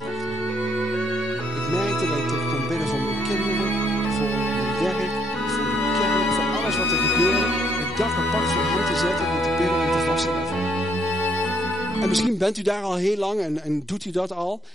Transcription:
0.05 A2 F#4 A4 C#6
0.49 B4
0.94 C#5
1.33 F#6
1.39 B2 E4 G#4 E6
2.30 D6
2.72 C#2 E4 A4 C#6
3.16 F#4
3.59 G#4
4.04 C#4 A4 A5
4.90 A5
5.34 D2 B3 G#4 B5
5.79 D4
6.22 C#4
6.64 D#2 B3 F#4 D#6
7.49 C#6
7.93 E2 B3 G#4 B5
8.36 C#4
8.78 D4
9.19 E2 E4 B4 G#5
10.07 G#5
10.51 F#2 C#4 A4 A5
10.98 C#4
11.44 B3
11.91 D2 A3 A4
11.95 C#6
12.02 D6
12.11 C#6
12.20 D6

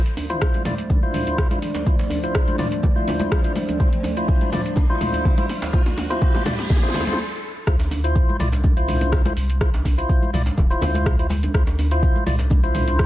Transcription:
Already playing: F3 A3 D4 C5 D5, riser
0.06 closed hi-hat, shaker
0.17 open hi-hat, djembe tone, shaker
0.30 E4 F4 C5, closed hi-hat, mid tom, shaker
0.42 kick, cross-stick, shaker
0.54 closed hi-hat, high conga, shaker
0.65 E4 F4 D5, mid tom, open hi-hat, djembe slap, high conga, shaker
0.78 closed hi-hat, shaker
0.90 kick, mid tom, high conga, djembe tone, shaker
1.03 E4 F4 C5, shaker
1.14 mid tom, open hi-hat, high conga, djembe tone, shaker
1.27 closed hi-hat, djembe tone, shaker
1.38 kick, cross-stick, low conga, shaker
1.51 E4 F4 C5, closed hi-hat, high conga, shaker
1.62 open hi-hat, mid tom, shaker
1.74 closed hi-hat, djembe slap, shaker
1.86 E4 F4 C5, kick, mid tom, shaker
1.99 open hi-hat, djembe slap, shaker
2.10 open hi-hat, djembe tone, shaker
2.23 E4 F4 C5, closed hi-hat, shaker
2.35 kick, cross-stick, shaker
2.48 closed hi-hat, high conga, shaker
2.58 E4 F4 D5, mid tom, open hi-hat, djembe slap, high conga, shaker
2.72 closed hi-hat, shaker
2.83 kick, mid tom, high conga, low conga, shaker
2.96 E4 F4 C5, shaker
3.07 open hi-hat, djembe tone, high conga, low conga, shaker
3.19 closed hi-hat, mid tom, high conga, shaker
3.32 kick, cross-stick, shaker
3.44 E4 F4 C5, closed hi-hat, shaker
3.55 open hi-hat, mid tom, high conga, low conga, shaker
3.69 closed hi-hat, djembe tone, shaker
3.80 E4 F4 C5, kick, mid tom, shaker
3.93 closed hi-hat, shaker
4.03 open hi-hat, mid tom, djembe tone, shaker
4.17 E4 F4 C5, closed hi-hat, shaker
4.28 kick, mid tom, shaker
4.41 closed hi-hat, high conga, shaker
4.52 E4 F4 D5, mid tom, open hi-hat, djembe slap, high conga, shaker
4.66 closed hi-hat, shaker
4.76 kick, mid tom, djembe tone, high conga, shaker
4.90 E4 F4 C5, shaker
5.00 mid tom, open hi-hat, djembe tone, high conga, shaker
5.13 closed hi-hat, djembe tone, shaker
5.25 kick, mid tom, low conga, shaker
5.38 E4 F4 C5, closed hi-hat, high conga, shaker
5.49 open hi-hat, mid tom, shaker
5.62 closed hi-hat, djembe slap, shaker
5.73 E4 F4 C5, kick, mid tom, noise sweep, shaker
5.86 open hi-hat, mid tom, djembe slap, shaker
5.98 open hi-hat, mid tom, djembe tone, shaker
6.10 E4 F4 C5, closed hi-hat, mid tom, shaker
6.22 kick, mid tom, shaker
6.35 closed hi-hat, mid tom, high conga, shaker
6.46 E4 F4 D5, mid tom, open hi-hat, djembe slap, high conga, shaker
6.59 closed hi-hat, mid tom, shaker
6.70 kick, mid tom, high conga, low conga, shaker
6.76 mid tom
6.83 E4 F4 C5, mid tom, shaker
6.89 mid tom
6.94 open hi-hat, mid tom, high conga, djembe tone, low conga, shaker
7.01 mid tom
7.07 E4 F4 C5, closed hi-hat, mid tom, high conga, shaker
7.13 mid tom
7.67 D2 E4 F4 C5, kick, cross-stick, shaker
7.79 closed hi-hat, djembe slap, shaker
7.91 open hi-hat, djembe tone, shaker
8.04 E4 F4 C5, closed hi-hat, shaker
8.16 kick, shaker
8.29 high conga, shaker
8.40 C2 E4 F4 D5, mid tom, open hi-hat, high conga, shaker
8.52 closed hi-hat, djembe slap, shaker
8.64 kick, djembe tone, high conga, shaker
8.77 E4 F4 C5, closed hi-hat, shaker
8.88 mid tom, open hi-hat, high conga, djembe tone, shaker
9.01 closed hi-hat, djembe tone, shaker
9.12 kick, cross-stick, djembe slap, low conga, shaker
9.25 E4 F4 C5, closed hi-hat, high conga
9.37 C2, open hi-hat, shaker
9.50 closed hi-hat, shaker
9.61 E4 F4 C5, kick, cross-stick, shaker
9.74 closed hi-hat, djembe slap, shaker
9.85 kick, open hi-hat, djembe tone, shaker
9.98 E4 F4 C5, closed hi-hat, shaker
10.09 kick, shaker
10.23 high conga, shaker
10.33 C2 E4 F4 D5, mid tom, open hi-hat, high conga, shaker
10.46 closed hi-hat, djembe slap, shaker
10.58 D1, kick, high conga, low conga, shaker
10.70 E4 F4 C5, closed hi-hat, shaker
10.81 D2, open hi-hat, djembe tone, high conga, low conga, shaker
10.94 closed hi-hat, high conga, shaker
11.06 kick, cross-stick, mid tom, shaker
11.19 E4 F4 C5, closed hi-hat
11.30 open hi-hat, high conga, low conga, shaker
11.43 closed hi-hat, djembe tone, shaker
11.54 D2 E4 F4 C5, kick, cross-stick, shaker
11.67 closed hi-hat, djembe slap, shaker
11.79 open hi-hat, djembe tone, shaker
11.91 E4 F4 C5, closed hi-hat, shaker
12.03 kick, shaker
12.16 high conga, shaker
12.26 C2 E4 F4 D5, mid tom, open hi-hat, high conga, shaker
12.39 closed hi-hat, djembe slap, shaker
12.50 kick, djembe tone, high conga, shaker
12.63 E4 F4 C5, closed hi-hat, shaker
12.75 mid tom, open hi-hat, high conga, djembe tone, shaker
12.88 closed hi-hat, djembe tone, shaker
12.99 kick, cross-stick, djembe slap, low conga, shaker

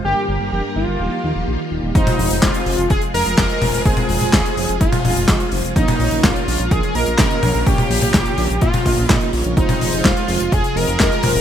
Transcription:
0.04 G1 G2 D3 G3 A#3 D4 G4 A#4
0.28 G1
0.40 G1
0.52 F1 G4
0.76 G1 F4
0.88 G1
1.00 D#1 D#3 F3 A#3 D#4 F4 G4
1.24 D#2
1.36 D#1
1.47 A#1
1.71 D#1
1.83 D#1
1.95 F1 C3 F3 G#3 C4 D#4 F4 G#4 C5, kick, closed hi-hat
2.07 closed hi-hat, high tom
2.19 F1, open hi-hat
2.31 F1, closed hi-hat
2.42 D#1 F4, kick, snare, clap, closed hi-hat
2.54 closed hi-hat
2.66 F1 G#3 C4 F4 C5, open hi-hat
2.78 F1, closed hi-hat
2.90 F1 G#4, kick, closed hi-hat
3.02 closed hi-hat
3.14 F1 G#3 C4 F4 A#4 D#5, open hi-hat
3.26 F1, closed hi-hat
3.37 F1, kick, snare, clap, closed hi-hat
3.50 closed hi-hat
3.62 F1 G#3 C4 F4 C5, open hi-hat, high tom
3.74 F1, closed hi-hat
3.85 F1 G#3 C4 F4 G#4 C5, kick, closed hi-hat
3.97 closed hi-hat, high tom
4.09 F1, open hi-hat
4.21 F1, closed hi-hat, high tom
4.33 D#1, kick, snare, clap, closed hi-hat
4.46 closed hi-hat
4.57 F1 G#3 C4 F4 C5, open hi-hat
4.69 F1, closed hi-hat
4.81 F1 F4, kick, closed hi-hat
4.93 closed hi-hat, high tom
5.05 F1 G#3 C4 F4 D#5, open hi-hat, high tom
5.17 F1, closed hi-hat
5.28 F1, kick, snare, clap, closed hi-hat
5.40 closed hi-hat
5.52 F1 G#3 C4 F4 C5, open hi-hat
5.64 F1, closed hi-hat
5.76 A#1 A#2 C#3 A#3 C#4 D#4 F4 A#4 C#5, kick, closed hi-hat
5.88 closed hi-hat, high tom
6.00 A#1, open hi-hat
6.11 A#1, closed hi-hat
6.24 G#1 F4, kick, snare, clap, closed hi-hat
6.36 closed hi-hat
6.47 A#1 A#2 A#3 C#4 F4 C#5, open hi-hat
6.59 A#1, closed hi-hat
6.71 A#1 G#4, kick, closed hi-hat
6.83 closed hi-hat
6.95 A#1 A#2 A#3 C#4 F4 A#4 D#5, open hi-hat
7.06 A#1, closed hi-hat
7.18 A#1, kick, snare, clap, closed hi-hat
7.31 closed hi-hat
7.43 A#1 A#2 A#3 C#4 F4 C#5, open hi-hat, high tom
7.55 A#1, closed hi-hat
7.66 A#1 A#2 A#3 C#4 F4 G4 C#5, kick, closed hi-hat
7.78 closed hi-hat, high tom
7.90 A#1, open hi-hat
8.02 A#1, closed hi-hat, high tom
8.14 G#1, kick, snare, clap, closed hi-hat
8.26 closed hi-hat
8.38 A#1 A#2 A#3 C#4 F4 C#5, open hi-hat
8.50 A#1, closed hi-hat
8.61 A#2 F4, kick, closed hi-hat
8.74 closed hi-hat, high tom
8.85 A#1 A#2 A#3 C#4 F4 D#5, kick, open hi-hat, high tom
8.98 A#1, closed hi-hat
9.09 A#2 D#4, kick, snare, clap, closed hi-hat
9.21 closed hi-hat
9.33 A#1 A#3 C#4 F4 C#5, open hi-hat
9.44 A#1, closed hi-hat
9.57 F1 C3 F3 G#3 C4 D#4 F4 G#4 C5, kick, closed hi-hat
9.69 closed hi-hat, high tom
9.81 F1, open hi-hat
9.93 F1, closed hi-hat
10.04 D#1 F4, kick, snare, clap, closed hi-hat
10.17 closed hi-hat
10.28 F1 G#3 C4 F4 C5, open hi-hat
10.40 F1, closed hi-hat
10.52 F1 G#4, kick, closed hi-hat
10.64 closed hi-hat
10.76 F1 G#3 C4 F4 A#4 D#5, open hi-hat
10.88 F1, closed hi-hat
11.00 F1, kick, snare, clap, closed hi-hat
11.12 closed hi-hat
11.23 F1 G#3 C4 F4 C5, open hi-hat, high tom
11.35 F1, closed hi-hat

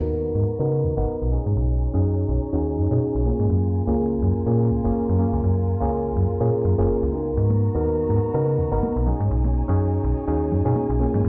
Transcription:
Already playing: B3 F#4 A#5
0.00 D#2 B3 D#4 F#4 A#4
0.35 G#2
0.59 C#3 B3 D#4 F#4 A#4
0.84 D#2
0.97 G#1 B3 D#4 F#4 A#4
1.22 B1
1.31 C#4 D#4 F#4 G#4 C#5 G#5
1.46 G#2
1.56 B1
1.93 F#2 C#4 D#4 F#4 G#4
2.29 B1
2.53 D#2 C#4 D#4 F#4 G#4
2.77 F#2
2.91 B2 C#4 D#4 F#4 G#4
3.15 B1
3.25 A#3 C#4 F4 G#4
3.39 G#2
3.50 F#2 F4 A#4
3.87 C#2 A#3 C#4 F4 G#4
4.22 F#2
4.46 A#2 A#3 C#4 F4 G#4
4.71 C#2
4.84 F#1 A#3 C#4 F4 G#4
5.09 F#2
5.19 A#3 C#4 F4 G#4
5.33 C#2
5.44 F#2
5.81 C#2 A#3 C#4 F4 G#4
6.16 F#2
6.40 A#2 A#3 C#4 F4 G#4
6.65 F#2
6.78 F#1 A#3 C#4 F4 G#4
7.03 C#2
7.12 B3 D#4 F#4 A#4
7.37 G#2 B3 F#4 A#5, maracas
7.50 high conga, maracas
7.74 D#2 B3 D#4 F#4 A#4, maracas
7.85 maracas
7.99 maracas
8.09 G#2, high conga
8.23 maracas
8.34 C#3 B3 D#4 F#4 A#4, maracas
8.47 maracas
8.58 D#2
8.72 G#1 B3 D#4 F#4 A#4, maracas
8.83 high conga, maracas
8.96 B1, maracas
9.06 C#4 D#4 F#4 G#4 C#5 G#5, low conga
9.20 G#2, maracas
9.31 B1, maracas
9.44 high conga, maracas
9.68 F#2 C#4 D#4 F#4 G#4, low conga, maracas
9.80 maracas
9.93 maracas
10.04 B1
10.17 maracas
10.27 D#2 C#4 D#4 F#4 G#4, maracas
10.42 maracas
10.52 F#2, low conga
10.65 B2 C#4 D#4 F#4 G#4, maracas
10.76 high conga, maracas
10.89 B1, maracas
10.99 A#3 C#4 F4 G#4
11.14 G#2, low conga, maracas
11.24 F#2 F4 A#4, maracas

